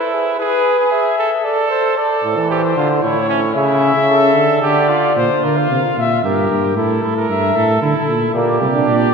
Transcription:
0.00 0.38 E4 medium
0.00 0.12 B4 medium
0.13 0.38 G#4 medium
0.38 0.78 G#4 medium
0.38 0.90 B4 medium
0.79 1.17 G#4 medium
0.92 1.46 E5 medium
1.19 1.30 A4 medium
1.44 1.96 A4 medium
1.44 1.70 D5 medium
1.70 1.99 C5 medium
1.97 2.49 A4 medium
1.97 2.31 D5 medium
2.23 2.38 A2 medium
2.37 2.76 E3 loud
2.50 2.62 G4 medium
2.50 3.04 C5 medium
2.77 3.02 D3 medium
2.77 2.89 F4 medium
3.03 3.54 A2 medium
3.03 3.28 E4 medium
3.03 3.55 C#5 medium
3.29 3.41 C#4 medium
3.55 3.94 C#3 loud
3.55 4.07 E4 medium
3.55 4.60 E5 medium
3.95 4.36 C#3 medium
4.09 4.61 A4 medium
4.35 4.62 D3 medium
4.62 5.16 D3 medium
4.62 4.90 G4 medium
4.62 5.16 D5 medium
4.89 5.15 F4 medium
5.16 5.29 A#2 medium
5.16 6.20 F4 medium
5.16 5.46 C5 medium
5.43 5.70 D3 medium
5.43 5.59 A#4 medium
5.57 5.97 F5 medium
5.70 5.82 C3 medium
5.97 6.23 A#2 medium
5.97 6.24 E5 medium
6.24 6.50 G2 medium
6.24 6.76 G4 medium
6.24 6.76 A#4 medium
6.50 6.78 G2 medium
6.76 7.02 A2 medium
6.76 7.02 E4 medium
6.76 7.29 A4 medium
7.03 7.28 A2 medium
7.03 7.15 E4 medium
7.16 7.57 A#4 medium
7.29 7.55 G2 medium
7.29 7.82 E5 medium
7.56 7.81 A2 medium
7.56 7.81 A4 medium
7.82 7.94 D3 medium
7.82 8.33 E4 medium
7.82 8.36 A4 medium
8.08 8.34 A#2 medium
8.34 8.60 A#2 medium
8.34 8.59 A#3 medium
8.34 9.13 G4 medium
8.34 8.87 D5 medium
8.61 8.89 C3 medium
8.61 8.67 G3 medium
8.74 9.13 D4 medium
8.88 9.13 A#2 medium
8.88 9.13 D5 medium

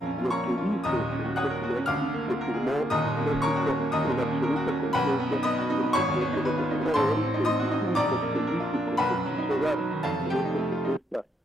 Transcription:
0.00 0.89 A#1 medium
0.00 0.89 F2 medium
0.00 0.32 A#3 medium
0.00 0.06 C#4 medium
0.00 0.19 F4 medium
0.00 0.89 G#4 medium
0.00 0.89 A#4 medium
0.00 0.89 F5 medium
0.00 0.89 G#5 medium
0.00 0.31 A#5 medium
0.06 0.27 C#4 medium
0.19 0.40 F4 medium
0.30 0.54 A#3 medium
0.30 0.81 C#5 medium
0.30 0.81 A#5 medium
0.30 0.84 C#6 medium
0.45 0.67 C#4 medium
0.58 0.80 F4 medium
0.72 0.86 C#4 medium
0.84 1.85 D#1 medium
0.84 1.86 D#2 medium
0.84 1.34 D#5 medium
0.84 1.33 A#5 medium
0.84 1.36 D#6 loud
0.98 1.19 A#2 medium
1.11 1.32 C#4 medium
1.24 1.45 F#4 medium
1.36 1.58 C#5 medium
1.36 1.85 F#5 medium
1.36 1.85 D#6 medium
1.36 1.88 F#6 medium
1.50 1.71 A#4 medium
1.63 1.84 F#4 medium
1.76 1.89 C#4 medium
1.86 2.89 D2 medium
1.86 2.88 F5 medium
1.86 2.87 D6 medium
1.86 2.91 F6 loud
2.02 2.22 D3 medium
2.14 2.35 A#3 medium
2.28 2.49 F4 medium
2.41 2.62 A#4 medium
2.54 2.74 G#4 medium
2.67 2.87 F4 medium
2.80 2.92 A#3 medium
2.90 3.89 D#1 medium
2.90 3.90 D#2 medium
2.90 3.39 D#5 medium
2.90 3.39 A#5 medium
2.90 3.42 D#6 loud
3.05 3.25 A#2 medium
3.17 3.38 A#3 medium
3.30 3.51 C#4 medium
3.42 3.63 A#4 medium
3.42 3.89 C#5 medium
3.42 3.89 A#5 medium
3.42 3.92 C#6 loud
3.56 3.76 F#4 medium
3.67 3.88 C#4 medium
3.80 4.00 A#3 medium
3.92 4.90 D#2 medium
3.92 4.40 D#5 medium
3.92 4.40 A#5 medium
3.92 4.43 D#6 loud
4.06 4.26 A#2 medium
4.18 4.38 A#3 medium
4.31 4.51 C#4 medium
4.44 4.63 A#4 medium
4.56 4.76 F#4 medium
4.69 4.89 C#4 medium
4.83 4.94 A#3 medium
4.93 5.92 B1 loud
4.93 5.41 B4 medium
4.93 5.41 F#5 medium
4.93 5.43 B5 loud
5.07 5.27 F#2 medium
5.20 5.39 B3 medium
5.32 5.52 D#4 medium
5.43 5.64 B3 medium
5.43 5.91 D#5 medium
5.43 5.91 B5 medium
5.43 5.94 D#6 loud
5.58 5.77 F#4 medium
5.70 5.90 D#4 medium
5.83 5.95 B3 medium
5.93 6.93 G#1 loud
5.93 6.91 C#5 medium
5.93 6.95 C#6 loud
6.08 6.28 D#2 medium
6.21 6.40 B3 medium
6.33 6.53 D#4 medium
6.45 6.65 B4 medium
6.58 6.78 F4 medium
6.71 6.91 D#4 medium
6.83 6.95 B3 medium
6.94 7.94 A1 medium
6.94 7.42 C5 medium
6.94 7.42 A5 medium
6.94 7.44 C6 loud
7.08 7.28 A2 medium
7.21 7.41 C4 medium
7.34 7.54 D#4 medium
7.45 7.66 C4 medium
7.45 7.93 D#5 medium
7.45 7.93 C6 medium
7.45 7.96 D#6 loud
7.59 7.79 F#4 medium
7.71 7.92 D#4 medium
7.84 7.97 C4 medium
7.95 8.96 A#1 medium
7.95 8.95 D5 medium
7.95 8.95 A#5 medium
7.95 8.98 D6 loud
8.09 8.29 F2 medium
8.22 8.42 A#3 medium
8.35 8.55 D4 medium
8.47 8.68 A#4 medium
8.60 8.81 F4 medium
8.74 8.94 D4 medium
8.86 8.99 A#3 medium
8.97 10.01 B1 medium
8.97 10.00 B4 medium
8.97 10.00 F#5 medium
8.97 10.03 B5 loud
9.12 9.33 F#2 medium
9.25 9.46 F#3 medium
9.38 9.59 D#4 medium
9.51 9.72 F#4 medium
9.65 9.86 D#4 medium
9.78 9.99 F#3 medium
9.91 10.04 D#3 medium
10.03 10.97 F2 medium
10.03 10.29 A4 medium
10.03 10.29 F5 medium
10.03 10.30 A5 loud
10.18 10.39 C3 medium
10.30 10.53 A3 medium
10.30 10.97 G4 medium
10.30 10.97 G5 medium
10.45 10.66 D#4 medium
10.59 10.79 A3 medium
10.72 10.93 F4 medium
10.85 10.97 D#4 medium

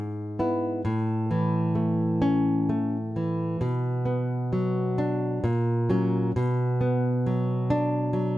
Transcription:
0.00 0.82 G#2 soft
0.39 0.81 B3 soft
0.39 0.81 E4 medium
0.85 3.56 A2 medium
1.31 2.69 E3 soft
1.75 2.68 A3 soft
2.22 2.96 C#4 medium
2.69 3.60 A3 soft
3.16 3.61 E3 soft
3.61 5.40 B2 medium
4.05 5.43 B3 soft
4.53 5.44 F#3 soft
4.98 5.44 D4 medium
5.44 6.32 A#2 medium
5.90 6.31 F#3 soft
5.90 6.31 C#4 medium
6.36 8.38 B2 medium
6.81 8.15 B3 medium
7.26 8.12 F#3 medium
7.70 8.38 D4 medium
8.13 8.38 F#3 medium

